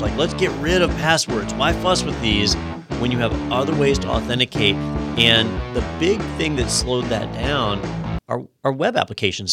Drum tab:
CC |----------------|----------------|----------------|----------------|
HH |o---o---o---o---|o---o---o---o---|o---o---o---o---|o---o---o---o---|
SD |o---o---o---o---|o---o---o---o---|o---o---o---o---|o---o---o---o---|
BD |o-----o-o-------|o-----o-o-------|o-----o-o-------|o-----o-o-------|

CC |x---------------|
HH |----o---o---o---|
SD |o---o---o---o---|
BD |o-o-----o------o|